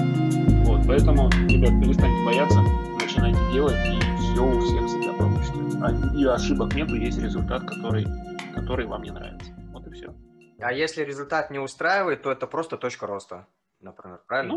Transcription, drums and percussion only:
0.15 shaker
0.31 shaker
0.49 shaker
0.65 shaker
0.83 shaker
0.99 shaker
1.17 shaker
1.32 finger snap, shaker
1.49 claves, shaker
1.66 shaker
1.84 shaker
1.99 kick, shaker
2.18 shaker
2.33 claves, shaker
2.51 shaker
2.66 kick, shaker
2.85 shaker
3.00 finger snap, shaker
3.19 shaker
3.34 kick, shaker
3.52 shaker
3.68 shaker
3.85 claves, shaker
4.01 finger snap, kick, shaker
4.20 shaker
4.36 shaker
4.53 shaker
4.68 kick, shaker
4.87 shaker
5.02 claves, shaker
5.21 shaker
5.36 kick, shaker
5.54 shaker
5.70 shaker
5.88 shaker
6.03 kick, shaker
6.22 shaker
6.38 shaker
6.55 shaker
6.71 finger snap, kick, shaker
6.89 claves, shaker
7.05 shaker
7.23 shaker
7.38 kick, shaker
7.57 shaker
7.72 claves, shaker
7.90 shaker
8.05 kick, shaker
8.24 shaker
8.39 finger snap, shaker
8.58 shaker
8.73 kick, shaker
8.91 shaker
9.07 shaker
9.24 claves, shaker
9.40 finger snap, kick, shaker
9.59 shaker
9.74 shaker
9.92 shaker
10.08 kick, shaker
10.26 shaker
10.41 claves, shaker
10.60 shaker
10.75 kick, shaker
10.94 shaker
11.10 shaker
11.27 shaker
11.42 kick, shaker
11.61 shaker
11.77 shaker
11.95 shaker
12.10 finger snap, kick, shaker
12.28 claves, shaker
12.44 shaker
12.62 shaker

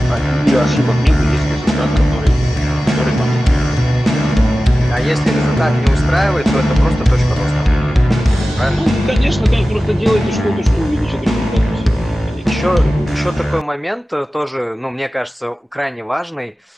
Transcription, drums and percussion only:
0.17 crash
0.47 snare, crash
0.76 crash
1.06 kick, crash
1.37 crash
1.67 snare, crash
1.97 kick, crash
2.26 kick, crash
2.57 crash
2.87 snare, crash
3.18 crash
3.46 kick, crash
3.76 crash
4.06 snare, crash
4.37 kick, crash
4.66 kick, crash
4.97 crash
5.26 snare, crash
5.57 crash
5.87 kick, crash
6.16 crash
6.46 snare, crash
6.76 kick, crash
7.05 kick, crash
7.36 crash
7.66 kick
7.96 kick
8.11 snare
8.26 kick, crash
8.86 snare, open hi-hat
9.16 kick
9.45 kick, open hi-hat
10.06 snare, open hi-hat
10.66 kick, open hi-hat
11.26 snare, open hi-hat
11.56 kick
11.86 kick, open hi-hat
12.47 snare, open hi-hat
12.77 kick
13.07 open hi-hat

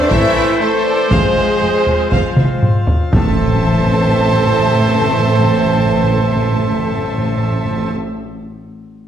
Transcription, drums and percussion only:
0.11 taiko
1.11 taiko
1.86 taiko low
2.12 taiko
2.37 taiko mid
2.63 taiko low-mid
2.87 taiko low
3.13 taiko

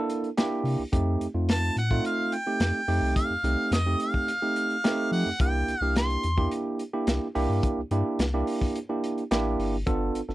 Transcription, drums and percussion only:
0.10 closed hi-hat
0.24 closed hi-hat
0.37 snare, closed hi-hat
0.65 open hi-hat
0.93 kick, closed hi-hat
1.21 closed hi-hat
1.49 snare, closed hi-hat
1.63 closed hi-hat
1.77 closed hi-hat
1.91 kick
2.05 closed hi-hat
2.32 closed hi-hat
2.60 snare, closed hi-hat
2.88 open hi-hat
3.16 kick, closed hi-hat
3.44 closed hi-hat
3.72 snare, closed hi-hat
4.00 closed hi-hat
4.14 kick
4.28 closed hi-hat
4.56 closed hi-hat
4.70 closed hi-hat
4.84 snare, closed hi-hat
5.13 open hi-hat
5.40 kick, closed hi-hat
5.68 closed hi-hat
5.96 snare, closed hi-hat
6.10 closed hi-hat
6.23 closed hi-hat
6.38 kick
6.51 closed hi-hat
6.79 closed hi-hat
7.07 snare, closed hi-hat
7.35 open hi-hat
7.63 kick, closed hi-hat
7.91 closed hi-hat
8.19 snare, closed hi-hat
8.47 open hi-hat
8.61 kick, snare
8.76 closed hi-hat
9.04 closed hi-hat
9.18 closed hi-hat
9.31 snare, closed hi-hat
9.60 open hi-hat
9.87 kick, closed hi-hat
10.15 closed hi-hat
10.30 snare

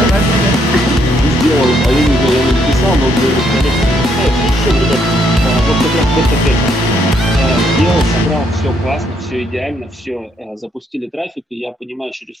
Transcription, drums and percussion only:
0.09 kick, open hi-hat
0.21 snare
0.54 snare, open hi-hat
0.76 snare
0.86 snare
0.97 kick, open hi-hat
1.19 kick
1.40 snare, open hi-hat
1.84 kick, open hi-hat
2.07 kick
2.28 snare, open hi-hat
2.51 kick
2.73 kick, open hi-hat
2.95 kick
3.17 snare, open hi-hat
3.60 kick, open hi-hat
3.83 kick
4.04 snare, open hi-hat
4.27 kick
4.49 kick, open hi-hat
4.71 kick
4.93 snare, open hi-hat
5.37 kick, open hi-hat
5.59 kick
5.80 snare, open hi-hat
6.03 kick
6.25 kick, open hi-hat
6.47 kick
6.68 snare, open hi-hat
7.12 kick, open hi-hat
7.35 kick
7.57 snare
7.79 mid tom
7.90 floor tom
8.01 kick, snare, splash

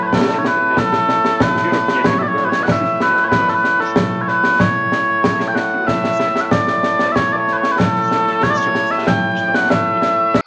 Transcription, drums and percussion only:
0.13 concert bass drum, snare
0.29 snare
0.45 snare
0.77 concert bass drum, snare
0.93 snare
1.09 snare
1.25 snare
1.40 concert bass drum, snare
1.56 snare
1.72 snare
1.88 snare
2.04 concert bass drum, snare
2.37 snare
2.52 snare
2.68 concert bass drum, snare
2.84 snare
3.00 snare
3.17 snare
3.32 concert bass drum, snare
3.48 snare
3.64 snare
3.80 snare
3.96 concert bass drum, snare
4.28 snare
4.44 snare
4.60 concert bass drum, snare
4.92 snare
5.24 concert bass drum, snare
5.40 snare
5.56 snare
5.88 concert bass drum, snare
6.04 snare
6.20 snare
6.36 snare
6.51 concert bass drum, snare
6.67 snare
6.83 snare
6.99 snare
7.16 concert bass drum, snare
7.47 snare
7.63 snare
7.80 concert bass drum, snare
7.95 snare
8.11 snare
8.27 snare
8.43 concert bass drum, snare
8.59 snare
8.75 snare
8.91 snare
9.07 concert bass drum, snare
9.39 snare
9.54 snare
9.70 concert bass drum, snare
10.02 snare
10.34 concert bass drum, snare

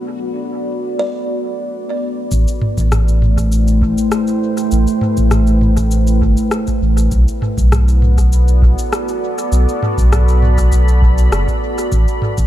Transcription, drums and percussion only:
2.31 kick, cabasa
2.48 cabasa
2.62 mid tom
2.78 kick, cabasa
2.92 cross-stick, mid tom, cabasa
3.08 cabasa
3.22 mid tom
3.38 kick, cabasa
3.52 cabasa
3.68 cabasa
3.82 kick
3.98 cabasa
4.12 cross-stick, cabasa
4.27 cabasa
4.57 cabasa
4.71 cabasa
4.87 cabasa
5.01 mid tom
5.17 kick, cabasa
5.31 cross-stick, mid tom, cabasa
5.47 cabasa
5.61 mid tom
5.77 kick, cabasa
5.91 cabasa
6.07 cabasa
6.22 kick
6.37 cabasa
6.51 cross-stick, cabasa
6.67 kick, cabasa
6.97 cabasa
7.12 kick, cabasa
7.28 cabasa
7.42 mid tom
7.58 kick, cabasa
7.72 cross-stick, mid tom, cabasa
7.88 cabasa
8.02 mid tom
8.18 kick, cabasa
8.32 cabasa
8.48 cabasa
8.62 kick
8.78 cabasa
8.93 cross-stick, cabasa
9.08 cabasa
9.38 cabasa
9.52 cabasa
9.69 cabasa
9.82 mid tom
9.98 kick, cabasa
10.13 cross-stick, mid tom, cabasa
10.28 cabasa
10.42 mid tom
10.58 kick, cabasa
10.72 cabasa
10.88 cabasa
11.02 kick
11.18 cabasa
11.32 cross-stick, cabasa
11.48 kick, cabasa
11.78 cabasa
11.92 kick, cabasa
12.08 cabasa
12.22 mid tom
12.38 kick, cabasa

